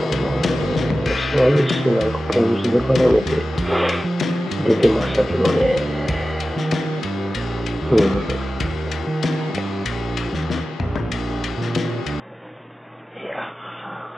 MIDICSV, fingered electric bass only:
0, 0, Header, 1, 2, 480
1, 0, Start_track
1, 0, Tempo, 628272
1, 817, Time_signature, 4, 2, 24, 8
1, 9321, End_track
2, 0, Start_track
2, 0, Title_t, "Fingered electric bass"
2, 0, Program_c, 0, 33
2, 88, Note_on_c, 0, 36, 88
2, 194, Note_off_c, 0, 36, 0
2, 214, Note_on_c, 0, 36, 80
2, 317, Note_off_c, 0, 36, 0
2, 338, Note_on_c, 0, 36, 83
2, 440, Note_off_c, 0, 36, 0
2, 463, Note_on_c, 0, 31, 79
2, 568, Note_off_c, 0, 31, 0
2, 580, Note_on_c, 0, 34, 86
2, 686, Note_off_c, 0, 34, 0
2, 703, Note_on_c, 0, 36, 82
2, 805, Note_off_c, 0, 36, 0
2, 810, Note_on_c, 0, 36, 85
2, 1118, Note_off_c, 0, 36, 0
2, 1184, Note_on_c, 0, 48, 74
2, 1487, Note_off_c, 0, 48, 0
2, 1534, Note_on_c, 0, 39, 72
2, 1739, Note_off_c, 0, 39, 0
2, 1773, Note_on_c, 0, 43, 82
2, 2080, Note_off_c, 0, 43, 0
2, 2127, Note_on_c, 0, 36, 83
2, 2335, Note_off_c, 0, 36, 0
2, 2488, Note_on_c, 0, 39, 82
2, 2696, Note_off_c, 0, 39, 0
2, 2733, Note_on_c, 0, 41, 95
2, 3041, Note_off_c, 0, 41, 0
2, 3086, Note_on_c, 0, 53, 75
2, 3397, Note_off_c, 0, 53, 0
2, 3447, Note_on_c, 0, 43, 73
2, 3655, Note_off_c, 0, 43, 0
2, 3691, Note_on_c, 0, 36, 79
2, 4000, Note_off_c, 0, 36, 0
2, 4048, Note_on_c, 0, 41, 82
2, 4256, Note_off_c, 0, 41, 0
2, 4403, Note_on_c, 0, 38, 82
2, 4614, Note_off_c, 0, 38, 0
2, 4649, Note_on_c, 0, 39, 94
2, 4960, Note_off_c, 0, 39, 0
2, 5012, Note_on_c, 0, 51, 74
2, 5321, Note_off_c, 0, 51, 0
2, 5377, Note_on_c, 0, 43, 77
2, 5582, Note_off_c, 0, 43, 0
2, 5614, Note_on_c, 0, 34, 79
2, 5923, Note_off_c, 0, 34, 0
2, 5970, Note_on_c, 0, 39, 79
2, 6178, Note_off_c, 0, 39, 0
2, 6326, Note_on_c, 0, 36, 81
2, 6536, Note_off_c, 0, 36, 0
2, 6575, Note_on_c, 0, 39, 88
2, 6884, Note_off_c, 0, 39, 0
2, 6927, Note_on_c, 0, 51, 72
2, 7239, Note_off_c, 0, 51, 0
2, 7288, Note_on_c, 0, 43, 72
2, 7498, Note_off_c, 0, 43, 0
2, 7526, Note_on_c, 0, 34, 76
2, 7839, Note_off_c, 0, 34, 0
2, 7889, Note_on_c, 0, 39, 76
2, 8099, Note_off_c, 0, 39, 0
2, 8247, Note_on_c, 0, 34, 80
2, 8457, Note_off_c, 0, 34, 0
2, 8490, Note_on_c, 0, 34, 82
2, 8801, Note_off_c, 0, 34, 0
2, 8842, Note_on_c, 0, 46, 77
2, 9157, Note_off_c, 0, 46, 0
2, 9211, Note_on_c, 0, 38, 75
2, 9321, Note_off_c, 0, 38, 0
2, 9321, End_track
0, 0, End_of_file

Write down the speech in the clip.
素揚げしてなんかポン酢で絡めて出てましたけどね。うん。いや